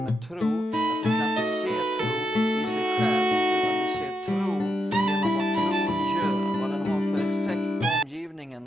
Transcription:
0.08 0.66 B2 medium
0.41 1.04 A3 medium
0.73 1.69 D#4 medium
0.73 1.04 B5 medium
1.04 1.62 B2 medium
1.04 2.34 A3 medium
1.04 1.38 A5 loud
1.37 3.91 F#4 medium
1.37 1.67 D#5 medium
1.68 2.66 D#4 medium
1.68 2.01 B4 loud
1.99 2.60 B2 medium
1.99 2.65 A4 medium
2.35 2.97 A3 medium
2.64 3.30 D#4 medium
2.64 4.54 F#4 loud
2.97 3.56 B2 medium
2.97 3.91 A3 medium
3.31 3.62 D#4 medium
3.63 3.91 D#4 medium
3.94 4.52 E2 medium
4.28 4.92 G3 medium
4.60 5.56 D4 medium
4.91 5.50 E2 medium
4.91 6.21 G3 medium
4.91 5.09 B5 loud
5.08 5.24 A5 loud
5.23 7.16 E4 medium
5.23 5.41 B5 medium
5.40 5.54 A5 loud
5.56 6.53 D4 medium
5.56 5.71 B5 loud
5.73 5.87 A5 medium
5.88 6.46 E2 medium
5.88 6.50 B5 medium
6.22 6.85 G3 medium
6.54 7.48 D4 medium
6.85 7.43 E2 medium
6.85 7.82 G3 medium
7.17 7.81 E4 medium
7.49 7.77 D4 medium
7.80 8.03 B2 medium
7.80 8.03 A5 loud

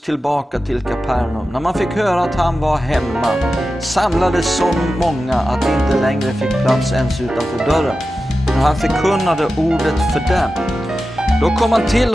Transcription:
0.55 1.12 G1 medium
0.85 1.29 A#3 soft
0.85 1.29 D4 soft
0.85 1.30 F4 soft
0.85 1.30 G4 soft
1.15 1.42 D2 medium
1.44 1.72 A1 medium
1.74 2.31 A#1 medium
1.74 1.90 C4 soft
1.74 1.91 D4 soft
1.74 1.91 F4 soft
1.74 1.91 G#4 soft
2.23 2.33 C4 soft
2.23 2.33 D4 soft
2.23 2.33 F4 soft
2.23 2.34 G4 medium
2.34 2.90 F1 medium
2.93 3.50 D#2 medium
2.93 3.10 A#3 soft
2.93 3.10 C4 soft
2.93 3.10 F4 soft
2.93 3.11 G4 soft
2.93 kick soft
2.93 ride soft
3.10 3.11 A4 soft
3.14 3.25 A#3 medium
3.14 3.25 F4 medium
3.14 3.25 G4 soft
3.14 3.25 A#4 medium
3.24 3.53 C#4 medium
3.24 3.53 C#5 medium
3.24 hi-hat pedal medium
3.24 ride medium
3.41 3.52 A#3 medium
3.41 3.52 C4 soft
3.41 3.53 F4 soft
3.41 3.53 A#4 medium
3.41 kick medium
3.41 ride soft
3.53 4.10 A#1 medium
3.53 3.72 C5 medium
3.53 kick soft
3.53 ride soft
3.57 3.72 C4 medium
3.57 3.73 F4 soft
3.57 3.73 G4 soft
3.83 hi-hat pedal soft
3.83 ride medium
4.12 4.57 F#1 medium
4.12 4.29 A3 soft
4.12 4.29 C#4 soft
4.12 4.29 E4 soft
4.12 4.29 G#4 soft
4.12 kick soft
4.12 ride soft
4.33 4.44 A3 soft
4.33 4.44 E4 medium
4.33 4.44 F#4 soft
4.33 4.43 A4 medium
4.42 4.58 C#4 medium
4.42 4.72 F#4 medium
4.42 4.59 A4 medium
4.42 4.72 C#5 medium
4.42 hi-hat pedal medium
4.42 ride medium
4.58 4.70 A3 medium
4.58 4.70 C#4 soft
4.58 4.71 D#4 medium
4.58 4.71 A4 medium
4.58 muted upright bass stroke soft
4.58 ride soft
4.72 5.00 B1 medium
4.72 kick soft
4.72 ride soft
4.76 4.92 B3 soft
4.76 4.91 D#4 soft
4.76 4.92 F#4 soft
4.76 4.92 B4 medium
5.01 5.29 G#2 medium
5.01 hi-hat pedal soft
5.01 ride medium
5.32 5.88 C#2 medium
5.32 kick soft
5.32 ride soft
5.53 5.63 A#3 medium
5.53 5.63 A#4 medium
5.61 6.05 G#3 medium
5.61 5.92 C4 medium
5.61 6.06 D#4 soft
5.61 5.64 F4 medium
5.61 snare soft
5.61 hi-hat pedal medium
5.61 ride medium
5.65 5.91 C#4 medium
5.65 5.91 F4 medium
5.65 5.91 G#4 medium
5.65 5.91 C#5 medium
5.79 kick soft
5.79 ride soft
5.91 6.47 G#2 medium
5.91 6.04 C4 medium
5.91 6.04 F4 soft
5.91 6.04 G#4 soft
5.91 6.04 C5 medium
5.91 kick soft
5.91 ride soft
6.21 hi-hat pedal soft
6.21 ride medium
6.41 6.52 C5 medium
6.50 7.07 C2 medium
6.50 6.70 D5 medium
6.50 kick soft
6.50 ride medium
6.68 7.09 E5 medium
6.68 snare medium
6.68 ride medium
6.81 hi-hat pedal medium
6.98 ride soft
7.10 7.67 E2 medium
7.10 kick soft
7.10 ride medium
7.28 7.67 A#3 medium
7.28 7.67 D4 medium
7.28 7.68 E4 soft
7.28 7.68 G4 medium
7.40 hi-hat pedal soft
7.40 ride medium
7.58 7.71 E5 medium
7.58 ride soft
7.69 8.14 F2 medium
7.69 7.86 G#3 soft
7.69 7.86 C4 soft
7.69 7.86 D#4 soft
7.69 7.86 G4 soft
7.69 7.88 F5 medium
7.69 kick soft
7.69 ride medium
7.90 8.28 G5 medium
8.00 hi-hat pedal soft
8.00 ride medium
8.17 8.28 C3 medium
8.30 8.74 C2 medium
8.30 kick soft
8.30 ride soft
8.47 8.58 G#3 medium
8.47 8.58 C4 medium
8.47 8.58 D#4 medium
8.47 8.58 G4 medium
8.47 ride medium
8.60 hi-hat pedal medium
8.77 8.88 A1 medium
8.77 8.90 F5 medium
8.77 ride soft
8.88 9.46 G#1 medium
8.88 9.05 A#3 soft
8.88 9.05 B3 soft
8.88 9.05 D#4 soft
8.88 9.05 F#4 soft
8.88 kick soft
8.88 ride soft
8.94 9.09 F#5 medium
9.11 9.48 G#5 medium
9.20 hi-hat pedal medium
9.20 ride medium
9.38 ride soft
9.49 10.05 C#2 medium
9.49 kick soft
9.49 ride soft
9.71 9.96 F5 medium
9.78 9.94 G#3 soft
9.78 9.95 B3 soft
9.78 9.95 D#4 soft
9.78 9.95 G4 medium
9.78 hi-hat pedal soft
9.78 ride medium
9.97 10.10 G#5 medium
9.97 kick soft
9.97 ride soft
10.08 10.36 D#2 medium
10.08 kick soft
10.08 ride soft
10.13 10.24 F#5 medium
10.27 10.56 G5 medium
10.27 kick medium
10.27 ride medium
10.37 10.65 E2 medium
10.37 hi-hat pedal medium
10.56 10.95 G3 medium
10.56 10.95 A#3 soft
10.56 10.96 C4 medium
10.56 10.96 F4 medium
10.56 ride soft
10.68 11.24 A#1 medium
10.68 kick soft
10.68 ride soft
10.89 11.15 D#5 medium
10.98 hi-hat pedal soft
10.98 ride medium
11.18 11.28 G5 medium
11.27 11.84 D2 medium
11.27 11.47 F#5 medium
11.27 kick soft
11.27 ride medium
11.48 11.74 G#5 medium
11.58 hi-hat pedal soft
11.58 ride medium
11.75 12.09 G#3 medium
11.75 12.09 B3 medium
11.75 12.09 D4 medium
11.75 12.09 F4 medium
11.75 ride soft
11.87 12.09 G1 medium
11.87 kick soft
11.87 ride soft

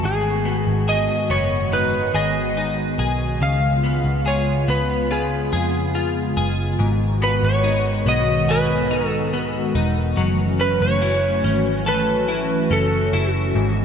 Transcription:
0.00 0.64 G#1 medium
0.00 3.41 G#2 medium
0.00 3.38 D#3 medium
0.00 6.75 G#3 medium
0.00 3.38 B3 medium
0.00 0.12 C#4 medium
0.00 0.12 E4 medium
0.00 3.38 F#4 medium
0.00 0.12 A4 medium
0.05 0.91 G#4 medium
0.45 1.30 B3 medium
0.67 1.07 G#1 medium
0.88 2.14 G#4 medium
0.88 1.32 D#5 medium
1.30 2.11 F#1 medium
1.30 3.83 B3 medium
1.30 1.74 C#5 medium
1.72 2.56 D#4 soft
1.72 2.16 B4 medium
2.14 2.95 G#1 medium
2.14 2.99 G#4 medium
2.14 2.96 D#5 medium
2.57 3.50 D#4 medium
2.99 3.39 B1 medium
2.99 4.25 G#4 medium
3.41 4.01 C#2 medium
3.41 6.80 C#3 medium
3.41 6.77 C#3 medium
3.41 6.77 B3 medium
3.41 6.77 F4 medium
3.41 4.29 F5 medium
3.84 4.68 B3 medium
4.04 4.65 C#2 medium
4.26 5.52 G#4 medium
4.26 4.70 C#5 medium
4.68 5.49 C#2 medium
4.68 7.21 B3 medium
4.68 5.13 B4 medium
5.11 5.94 F4 medium
5.11 5.92 G#4 medium
5.53 6.33 F2 medium
5.53 6.37 G#4 medium
5.95 6.88 F4 medium
6.37 6.77 F#1 medium
6.37 8.49 G#4 medium
6.79 7.39 G#1 loud
6.79 10.17 G#2 medium
6.79 10.14 D#3 medium
6.79 10.14 G#3 medium
6.79 10.14 B3 medium
6.79 10.14 F#4 medium
7.22 8.05 B3 medium
7.22 7.44 B4 medium
7.43 8.03 G#1 medium
7.43 8.08 C#5 medium
7.64 8.90 D#4 medium
8.06 9.71 B1 medium
8.06 9.32 B3 medium
8.06 8.51 D#5 loud
8.49 10.26 G#4 medium
8.49 9.08 B4 medium
8.91 9.74 D#4 medium
9.08 9.30 A4 medium
9.33 10.26 B3 medium
9.75 10.15 E1 loud
9.75 10.26 D#4 medium
10.17 10.78 F#1 loud
10.17 13.52 E3 medium
10.17 13.58 F#3 medium
10.17 13.52 A3 medium
10.17 13.52 C#4 medium
10.17 13.85 F#4 medium
10.59 11.43 C#4 medium
10.59 10.82 B4 medium
10.81 11.41 F#1 loud
10.81 11.83 C#5 loud
11.02 12.27 E4 medium
11.44 12.67 G#1 medium
11.44 12.70 C#4 medium
11.86 13.64 A4 medium
11.86 12.75 B4 loud
12.28 13.12 E4 medium
12.71 13.11 F#1 medium
12.71 13.64 C#4 medium
12.71 13.31 A4 medium
13.13 13.53 F#1 loud
13.13 13.64 E4 medium
13.55 13.85 G#1 loud
13.55 13.85 G#2 medium
13.55 13.85 D#3 medium
13.55 13.85 G#3 medium
13.55 13.85 B3 medium

